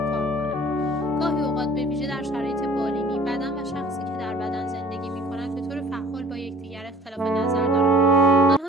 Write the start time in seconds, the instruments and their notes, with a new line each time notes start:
Already playing: tuba D2, trombone F#3, euphonium A3, french horn section F#4, flugelhorn D5
0.53 tuba D2, trombone F#3, euphonium D4, flugelhorn F#4, french horn section F#4
1.02 flugelhorn A4
2.05 tuba C#2, trombone F3, euphonium G#3, french horn section C#4, flugelhorn G#4
3.15 flugelhorn F4
3.70 tuba F#2, trombone F#3, euphonium A3, french horn section C#4, flugelhorn F#4
7.16 tuba F#2, trombone A3, euphonium F#4, flugelhorn A4, french horn section A4
7.43 trombone B3
7.68 trombone C#4